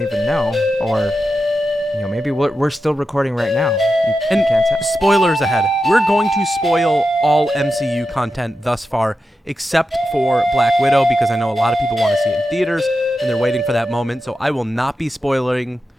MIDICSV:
0, 0, Header, 1, 2, 480
1, 0, Start_track
1, 0, Key_signature, -1, "minor"
1, 0, Tempo, 817439
1, 59, Time_signature, 4, 2, 24, 8
1, 8447, End_track
2, 0, Start_track
2, 0, Title_t, "Pan flute"
2, 0, Program_c, 0, 75
2, 62, Note_on_c, 0, 74, 100
2, 307, Note_on_c, 0, 72, 88
2, 316, Note_off_c, 0, 74, 0
2, 503, Note_off_c, 0, 72, 0
2, 507, Note_on_c, 0, 77, 62
2, 553, Note_on_c, 0, 74, 98
2, 562, Note_off_c, 0, 77, 0
2, 1509, Note_off_c, 0, 74, 0
2, 1987, Note_on_c, 0, 73, 92
2, 2222, Note_on_c, 0, 76, 96
2, 2231, Note_off_c, 0, 73, 0
2, 2462, Note_off_c, 0, 76, 0
2, 2468, Note_on_c, 0, 76, 102
2, 2922, Note_off_c, 0, 76, 0
2, 2940, Note_on_c, 0, 81, 105
2, 3164, Note_off_c, 0, 81, 0
2, 3186, Note_on_c, 0, 79, 106
2, 3427, Note_on_c, 0, 81, 106
2, 3436, Note_off_c, 0, 79, 0
2, 3661, Note_off_c, 0, 81, 0
2, 3665, Note_on_c, 0, 79, 102
2, 3897, Note_on_c, 0, 77, 97
2, 3906, Note_off_c, 0, 79, 0
2, 4383, Note_on_c, 0, 73, 87
2, 4392, Note_off_c, 0, 77, 0
2, 4454, Note_off_c, 0, 73, 0
2, 4454, Note_on_c, 0, 74, 87
2, 4861, Note_off_c, 0, 74, 0
2, 5821, Note_on_c, 0, 77, 115
2, 6755, Note_off_c, 0, 77, 0
2, 6786, Note_on_c, 0, 77, 101
2, 7006, Note_off_c, 0, 77, 0
2, 7027, Note_on_c, 0, 74, 108
2, 7479, Note_off_c, 0, 74, 0
2, 7502, Note_on_c, 0, 72, 88
2, 7741, Note_on_c, 0, 74, 92
2, 7749, Note_off_c, 0, 72, 0
2, 8219, Note_off_c, 0, 74, 0
2, 8447, End_track
0, 0, End_of_file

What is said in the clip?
even know, or you know maybe we're, we're still recording right now. You, you And can't tell. spoilers ahead. We're going to spoil all MCU content thus far, except for Black Widow, because I know a lot of people want to see it in theaters and they're waiting for that moment. So I will not be spoiling